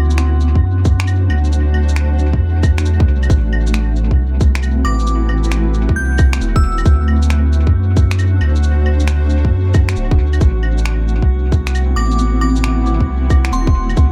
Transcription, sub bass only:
Already playing: D2
0.55 F#2
1.29 D2
2.33 F#2
2.41 E2
3.08 C2
3.30 A1
4.11 C2
4.85 A1
5.89 C2
6.41 E1
6.86 D2
7.67 F#2
8.41 D2
9.45 F#2
9.96 D1
10.19 D2
10.41 A1
11.22 C2
11.96 A1
13.00 C2
13.52 E1
13.97 D2

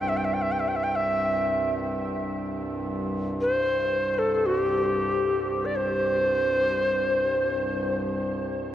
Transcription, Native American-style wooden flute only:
0.00 G5
0.08 E5
0.17 G5
0.24 E5
0.34 G5
0.41 E5
0.52 G5
0.59 E5
0.68 G5
0.76 E5
0.84 G5
0.92 E5 G5
3.41 C5
4.14 C5
4.19 A4
4.34 A4
4.46 F#4
4.57 G4
5.65 D5
5.76 C5

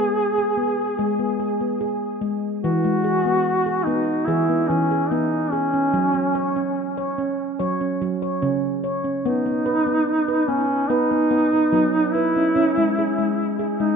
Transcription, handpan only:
Already playing: G#3 B3
0.38 G#4
0.57 B3
0.99 G#3 G#4
1.19 B3
1.40 G#4
1.61 B3
1.81 G#4
2.21 G#3
2.64 E3
2.84 G#3
3.04 G#4
3.25 B3
3.66 G#4
3.87 B3
4.28 E3 G#4
4.49 B3
4.70 E3
4.91 G#4
5.11 B3
5.53 G#4
5.74 C#4
5.94 F#3
6.15 C#4
6.35 C#5
6.56 C#4
6.98 C#5
7.18 C#4
7.59 F#3 C#5
7.81 C#4
8.02 F#3
8.22 C#5
8.42 C#3 C#4
8.84 C#5
9.04 C#4
9.26 B3
9.46 B3
9.66 B4
9.87 B3
10.28 B4
10.49 B3
10.90 B3 B4
11.12 B3
11.31 B3
11.53 B4
11.72 F#3 B3
12.15 B4
12.36 C#4
12.56 C#4
12.77 G#3
12.98 G#4
13.18 G#3
13.59 G#4
13.80 G#3

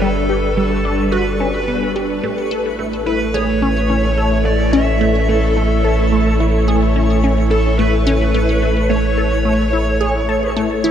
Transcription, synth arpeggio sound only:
0.02 G3
0.29 G4
0.57 G3
0.85 D4
1.12 F#4
1.40 C#4
1.68 B3
1.96 G4
2.24 A3
2.51 A4
2.79 A3
3.07 E4
3.34 G#4
3.62 C#4
3.90 C#4
4.18 A4
4.45 A3
4.73 C#4
5.01 A3
5.29 A3
5.57 A3
5.84 A4
6.12 A3
6.40 E4
6.68 G#4
6.96 C#4
7.24 C#4
7.51 A4
7.79 A3
8.07 C#4
8.34 A3
8.62 A3
8.90 A3
9.18 A4
9.45 A3
9.73 E4
10.01 G#4
10.29 A4
10.57 A3
10.84 E4

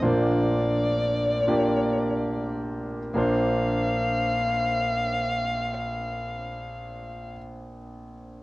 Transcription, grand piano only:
0.02 A#1 A#2 A#3 D4 F4 C5
1.47 A#3 D4 F4 G4
3.14 A#1 A#3 D4 F4 C5

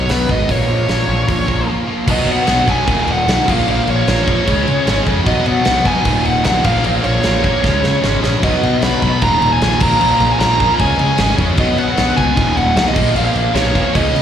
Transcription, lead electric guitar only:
Already playing: C#5
0.10 B4
0.31 D#5
0.51 C#5
2.11 D#5
2.32 F#5
2.70 G#5
3.12 F#5
3.31 F#5
3.50 F5
3.71 F5
3.90 C#5
5.27 D#5
5.46 F#5
5.87 G#5
6.26 F#5
6.45 F#5
6.65 F5
6.84 F5
7.04 C#5
8.44 D#5
8.83 B5
9.23 A#5
9.52 G#5
9.82 A#5
10.32 G#5
10.39 A#5
10.80 G#5
11.60 D#5
11.78 F#5
12.17 G#5
12.57 F#5
12.77 F#5
12.88 D#5
13.16 F5
13.25 F5
13.55 C#5
13.96 D#5

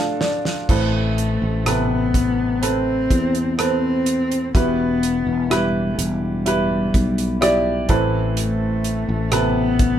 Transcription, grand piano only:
Already playing: D2 A2 D4 F4 G4 A4 F5 A5
0.21 D5
0.69 A2 E3 C4 A4 B4
1.66 C3 A4 B4
2.62 C4 A4 B4
3.58 C4 A4 B4
4.55 B2 E4 G4 B4
5.50 E4 G4 B4
6.46 E4 G4 B4
7.41 E4 G4 D5
7.89 A2 E3 C4 A4 B4
9.32 C3 A4 B4

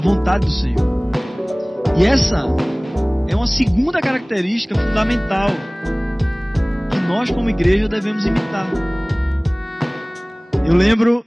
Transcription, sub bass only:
0.06 B1
1.03 A1
1.87 C2
2.48 D2
2.95 C2
3.33 G1
4.76 G1
5.36 E1
5.85 F#1
6.81 E1
7.29 F#1
8.26 G1
8.74 F#1
9.11 C#2
10.54 B1

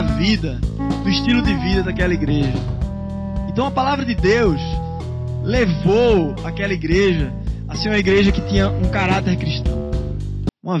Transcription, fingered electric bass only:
0.08 A1
0.63 A1
1.45 E1
1.72 E1
2.00 G1
2.81 E1
4.18 E1
5.55 A1
6.92 A1
8.29 G1
8.56 G1
8.84 D2
9.66 E1
9.93 G1

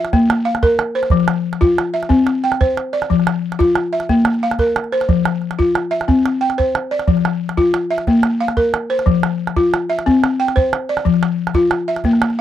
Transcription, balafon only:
Already playing: E5
0.13 A#3
0.45 F5
0.63 A#4
0.95 C5
1.11 F3
1.61 F4
1.94 E5
2.09 C4
2.44 G5
2.61 C5
2.93 D5
3.10 F3
3.59 F4
3.93 E5
4.09 A#3
4.43 F5
4.59 A#4
4.92 C5
5.09 F3
5.59 F4
5.91 E5
6.08 C4
6.41 G5
6.58 C5
6.91 D5
7.08 F3
7.57 F4
7.91 E5
8.08 A#3
8.40 F5
8.57 A#4
8.90 C5
9.06 F3
9.57 F4
9.90 E5
10.06 C4
10.40 G5
10.56 C5
10.89 D5
11.05 F3
11.55 F4
11.88 E5
12.05 A#3

